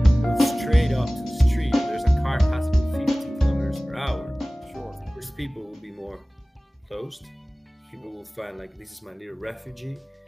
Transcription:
Already playing: A#1 D3 G#3 A#3 B3 D4 A#4 D5
0.04 kick, closed hi-hat, tambourine, high conga
0.24 F4 F5, high conga
0.40 snare, closed hi-hat, tambourine
0.60 muted conga, high conga
0.73 A#1 D3 G#3 B3, kick, open hi-hat, tambourine, low conga
1.05 closed hi-hat, tambourine, muted conga
1.25 closed hi-hat, muted conga
1.40 B1, kick, closed hi-hat, tambourine, high conga
1.60 tambourine
1.72 F4 F5, snare, closed hi-hat, tambourine
1.92 tambourine, muted conga
2.06 D2, kick, closed hi-hat, tambourine, low conga
2.33 D5
2.40 D#2 D#4 D#5, kick, closed hi-hat, tambourine, muted conga, low conga
2.73 kick, closed hi-hat, tambourine, high conga
2.93 C#4 C#5, high conga
3.07 snare, closed hi-hat, tambourine
3.28 muted conga, high conga
3.41 C#2 C#3 F3 G3 C#4 C5 C#5, kick, closed hi-hat, tambourine, low conga
3.60 tambourine
3.73 closed hi-hat, tambourine, muted conga
3.93 muted conga
4.07 D#4 D#5, muted fingered electric bass stroke, kick, closed hi-hat, tambourine, high conga
4.27 C2
4.40 F4 F5, snare, closed hi-hat, tambourine
4.60 snare
4.74 G1 G4 G5, closed hi-hat, tambourine, low conga
4.93 closed hi-hat, tambourine
5.06 G#1 G#4 G#5, kick, closed hi-hat, tambourine, muted conga, low conga
5.25 muted conga
5.39 F#3 A#3 C4, kick, closed hi-hat, tambourine, high conga
5.59 high conga
5.73 snare, closed hi-hat, tambourine
5.94 high conga
6.06 C2, kick, open hi-hat, tambourine, low conga
6.27 tambourine
6.40 closed hi-hat, tambourine, muted conga
6.59 closed hi-hat, muted conga
6.73 C2, kick, closed hi-hat, tambourine, high conga
6.94 tambourine
7.06 snare, closed hi-hat, tambourine, muted conga
7.26 muted conga
7.40 G1, kick, closed hi-hat, tambourine, low conga
7.60 closed hi-hat, tambourine

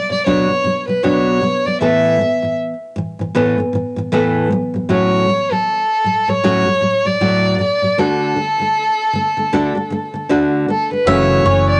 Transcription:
Already playing: F#3 D5
0.10 B2 F#3 D5
0.26 B2 F#3 B3 D4 F#4 C#5
0.49 B2 F#3
0.64 B2 F#3
0.88 B2 F#3 B4
1.03 B2 F#3 B3 D4 F#4 C#5
1.42 B2 F#3
1.65 B2 F#3 D5
1.81 A2 E3 A3 B3 A4 E5
2.19 A2 E3
2.42 A2 E3
2.96 A2 E3
3.19 A2 E3
3.35 A2 E3 A3 B3 A4
3.58 A2 E3
3.73 A2 E3
3.96 A2 E3
4.12 A2 E3 A3 B3 A4
4.51 A2 F#3
4.74 A2 F#3
4.89 A2 F#3 A3 C#4 F#4 C#5
5.27 A2 F#3
5.51 A2 F#3 A4
6.04 A2 F#3
6.28 A2 F#3 C#5
6.44 A2 F#3 A3 C#4 F#4
6.66 A2 F#3
6.81 A2 F#3
7.05 A2 F#3 D5
7.21 A2 F#3 A3 F#4
7.59 A2 F#3 D5
7.82 A2 F#3
7.98 D3 A3 D4 F#4 A4
8.36 D3 A3
8.59 D3 A3
9.13 D3 A3
9.37 D3 A3
9.53 D3 A3 D4 F#4
9.75 D3 A3
9.90 D3 A3
10.14 D3 A3
10.29 D3 A3 D4 F#4
10.68 D3 A3 A4
10.91 D3 A3 B4
11.05 F#1 F#2 C#3 E3 A3 C#4 F#4 A4 C#5 E5
11.45 F#1 E3 A3 C#4 F#4 C#5
11.70 D5

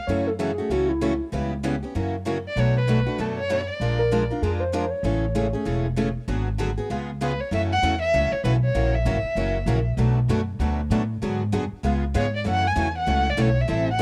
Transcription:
0.07 F#2 C#3 E3 F#3 A3 C#4 E4 F#4 A4 C#5
0.27 A4
0.39 C#3 E3 F#3 A3 C#4 E4 F#4 G#4 A4
0.58 A3 C#4 F#4
0.70 C#2 C#3 E3 F#3 A3 C#4 E4 F#4 A4
0.89 E4
1.01 C#3 E3 F#3 A3 C#4 E4 F#4 A4
1.32 C#2 C#3 E3 G3 B3 C#4 E4 G4 B4
1.64 C#3 E3 G3 B3 C#4 E4 G4 B4
1.83 B3 C#4 G4
1.95 F#2 C#3 E3 F#3 A#3 C#4 E4 F#4 A#4
2.25 C#3 E3 F#3 A#3 C#4 E4 F#4 A#4
2.48 D5
2.56 B1 B2 F#3 A3 D4 F#4 B4 C#5
2.78 B4
2.88 B2 F#3 A3 D4 F#4 B4
3.06 A3 D4 F#4
3.18 F#2 B2 F#3 A3 D4 F#4 A4 B4
3.40 C#5
3.50 B2 F#3 A3 D4 F#4 B4
3.70 D5
3.80 A#1 F3 G#3 D4 F4 A#4
3.99 A#4
4.12 F3 G#3 D4 F4 A#4
4.31 D4 F4 A#4
4.42 F2 F3 G#3 D4 F4 G#4 A#4
4.60 C5
4.73 F3 G#3 D4 F4 A#4
4.90 C#5
5.03 A1 C#3 E3 G#3 A3 C#4 E4 G#4 A4
5.35 C#3 E3 G#3 A3 C#4 E4 G#4 A4
5.53 A3 C#4 G#4
5.65 E1 C#3 E3 G#3 A3 C#4 E4 G#4 A4
5.96 C#3 E3 G#3 A3 C#4 E4 G#4 A4
6.28 G#1 D3 F#3 B3 F#4 G#4
6.58 D3 F#3 B3 F#4 G#4
6.78 B3 F#4 G#4
6.90 C#2 C#3 G#3 B3 F4 G#4
7.21 C#3 G#3 B3 F4 G#4 B4
7.40 C#5
7.51 F#2 C#3 E3 F#3 A3 C#4 E4 F#4 A4 E5
7.72 F#5
7.82 E2 C#3 E3 F#3 A3 C#4 E4 F#4 A4
8.02 E5
8.13 C#2 C#3 E3 F#3 A3 C#4 E4 F#4 A4
8.32 C#5, muted upright bass stroke
8.44 B1 C#3 E3 F#3 A3 C#4 E4 F#4 A4 B4
8.65 C#5
8.74 A#1 C#3 E3 F#3 A#3 C#4 E4 F#4 A#4
8.95 E5
9.05 G#1 C#3 E3 F#3 A#3 C#4 E4 F#4 A#4
9.23 muted upright bass stroke
9.35 F#1 C#3 E3 F#3 A#3 C#4 E4 F#4 A#4
9.66 A#1 C#3 E3 F#3 A#3 C#4 E4 F#4 A#4
9.97 B1 B2 F#3 A3 D4 F#4 B4
10.28 F#2 B2 F#3 A3 D4 F#4 B4
10.59 D2 B2 F#3 A3 D4 F#4 B4
10.90 A2 B2 F#3 A3 D4 F#4 B4
11.22 G#2 D3 F#3 B3 F#4 G#4
11.52 F#2 D3 F#3 B3 F#4 G#4
11.72 muted upright bass stroke
11.83 C#2 C#3 G#3 B3 F4 G#4
12.14 G#2 C#3 G#3 B3 F4 G#4 C#5
12.36 D5
12.44 F#2 C#3 E3 F#3 A3 C#4 E4 F#4 A4
12.49 F#5
12.67 G#5
12.76 E2 C#3 E3 F#3 A3 C#4 E4 F#4 A4
12.98 F#5
13.06 C#2 C#3 E3 F#3 A3 C#4 E4 F#4 A4
13.30 D5
13.37 B1 C#3 E3 F#3 A3 C#4 E4 F#4 A4
13.41 C#5
13.61 E5
13.68 A1 E3 G3 C4 E4 A4
13.91 F#5

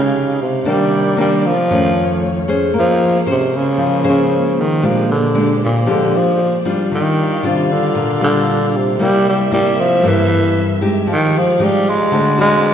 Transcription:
Already playing: C3 C#3 G#3 D#4 G4 F5
0.42 C3
0.65 C3 D#3 G3 A#3 C4 D4 A#4 D5
1.17 D#3 A#3 D4
1.21 G3
1.46 F3
1.70 F2 D#3 A3 C#4 F4 C#5
2.48 C#4 G#4 C5
2.74 G#3 A#3 C#4 C5
2.79 F3
3.26 C#4 G#4 C5
3.31 C3
3.57 C#3
3.78 F3
4.04 C#4 G#4 C5
4.09 C#3
4.60 D#3
4.82 A#2 F3 G#3 D4 G4 C5 D5
5.11 D3
5.35 G#3 D4 G4
5.64 A#2
5.86 D3 F3 G#3 D4 G4
6.17 F3
6.65 G3 D4 F4
6.91 D#3 F4 G4 F5
7.43 C3 G3 D4 F4
7.72 D3
7.95 A#2
8.21 D3 G3 D4 F4
8.76 C3
8.99 C3 G3 A#3 C4 E4 A#4 E5
9.29 G3
9.51 G3 A#3 E4
9.80 F3
10.03 G2 G3 A#3 E4
10.07 E3
10.81 G#3 D#4 G4
11.07 F3 D#4 G4 F5
11.12 D#3
11.38 F3
11.59 G#3 D#4 G4
11.63 G3
11.89 G#3
12.12 D3 A3 C4 F#4 D5
12.38 G#3 C4 F#4

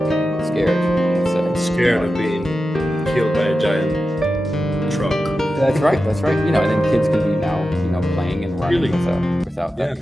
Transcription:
Already playing: D#3 G3 A#3 D#4 G4 G#4 A#4 C5 D5
0.10 D#4 D#5
0.39 A#3
0.67 F3 C4 A4 C5
0.97 C4
1.26 A4
1.55 F3
1.85 C4
2.15 A4
2.44 D#3 G3 D#4 A#4
2.75 A#3 G4
3.06 D#3 C5
3.35 A#3
3.65 D#3 A#4
3.95 A#3
4.22 G2 D4 D5
4.53 D3
4.82 A#3
5.11 G4 D5
5.39 D4 A#4
5.69 D3
5.97 G2 D#3 C4
6.26 D#3 G4
6.55 G3 C5
6.84 D#4
7.13 G3 A#4
7.43 D#3
7.72 F2
8.03 D3
8.31 F2
8.62 C3
8.93 F3
9.23 C4

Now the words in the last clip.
scared. Let's say Scared of being killed by a giant truck. That's right. That's right. You know, and then kids can be now, you know, playing and running Really? with a, without that Yeah.